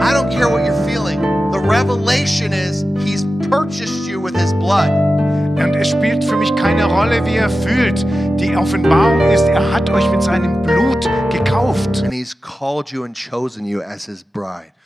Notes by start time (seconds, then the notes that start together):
Already playing: C2 F#3 B3 E4 E5 G5 B5
0.36 D2 D5
0.78 G3
1.17 C4 E4
1.23 A4
1.56 A4
1.63 G2 G4
2.09 D3
2.52 G3
2.96 B3
3.40 E4
3.86 B3
4.34 G2 A4
4.78 D3 E5
5.18 A3
5.56 B3 D5
5.92 D4
6.28 B3 C5
6.64 E2 B4
7.02 B2
7.38 G3
7.75 B3
8.12 D4
8.47 B3
8.84 D#2 G4
9.03 A#4
9.20 A#2 D5
9.58 G3
9.87 D5
9.93 A#3 C5
10.32 F4
10.68 A#3 A#4
11.05 C2 A4
11.40 G2
11.75 G3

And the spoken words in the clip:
I don't care what you're feeling. The revelation is he's purchased you with his blood. Und es spielt für mich keine Rolle, wie ihr fühlt. Die Offenbarung ist, er hat euch mit seinem Blut gekauft. And he's called you and chosen you as his bride.